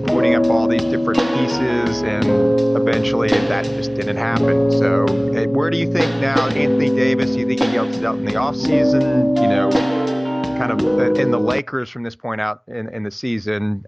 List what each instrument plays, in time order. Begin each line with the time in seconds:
0.04 tine electric piano C#3 B3
0.08 fingered electric bass C#2, tine electric piano D#5, kick, closed hi-hat
0.12 tine electric piano E4 B4
0.22 tine electric piano C#5
0.44 closed hi-hat
0.79 fingered electric bass D#2, kick, closed hi-hat
1.14 clean electric guitar A#4 C#5, muted fingered electric bass stroke, snare, closed hi-hat
1.33 clean electric guitar G#4 B4
1.49 fingered electric bass C#2, clean electric guitar F#4 A#4, closed hi-hat
1.68 clean electric guitar E4 G#4
1.86 kick, closed hi-hat
2.17 tine electric piano A#2 A#3
2.22 fingered electric bass A#1, tine electric piano C#4 G#4, kick, closed hi-hat
2.29 tine electric piano C5
2.58 closed hi-hat
2.93 fingered electric bass C2, kick, closed hi-hat
3.28 snare, closed hi-hat
3.64 fingered electric bass C#2, closed hi-hat
4.01 fingered electric bass G#1, closed hi-hat
4.32 tine electric piano A#2 A#3
4.36 fingered electric bass A#1, tine electric piano C#4, kick, closed hi-hat
4.41 tine electric piano G#4 C#5
4.72 closed hi-hat
5.08 fingered electric bass C2, kick, closed hi-hat
5.46 muted fingered electric bass stroke
5.81 fingered electric bass A#1
6.00 snare
6.36 snare
6.47 tine electric piano A2 A3, closed hi-hat
6.51 fingered electric bass A1, tine electric piano B3, kick
6.55 tine electric piano C4 G4 B4
6.86 closed hi-hat
7.22 muted fingered electric bass stroke, kick, closed hi-hat
7.57 snare, closed hi-hat
7.93 fingered electric bass B1, closed hi-hat
8.29 fingered electric bass B1, kick, closed hi-hat
8.60 tine electric piano C3 C4
8.65 fingered electric bass C2, tine electric piano D#4, kick, closed hi-hat
8.69 tine electric piano A#4 D5
9.01 closed hi-hat
9.36 clean electric guitar D4 F4, muted fingered electric bass stroke, closed hi-hat
9.54 clean electric guitar D#4 G4
9.71 clean electric guitar G4 A#4, snare, closed hi-hat
9.89 clean electric guitar F4 A4
10.07 clean electric guitar D#4 G4, closed hi-hat
10.25 clean electric guitar G4 A#4
10.44 kick, closed hi-hat
10.76 tine electric piano G#3 D#4, kick, closed hi-hat
10.80 fingered electric bass G#1, tine electric piano F#4
10.84 tine electric piano A#4 B4
11.15 closed hi-hat
11.50 muted fingered electric bass stroke, kick, closed hi-hat